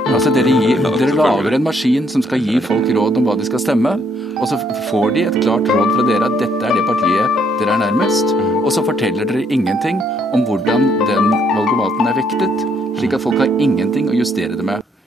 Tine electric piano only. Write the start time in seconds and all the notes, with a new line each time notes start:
0.07 A3 C4 E4 A4
2.69 A3 C4 E4 A4
4.37 G5
4.53 F5
4.70 E5
4.87 D5
5.02 A3 C4 E4 C5
5.35 A3 D4 F4 A4
8.00 A3 D4 F4 B4
9.67 G5
10.00 F5
10.19 E5
10.34 D5
10.65 A3 D4 F4 A4
12.31 A3 D4 F4 A4
13.31 A3 C4 E4 A4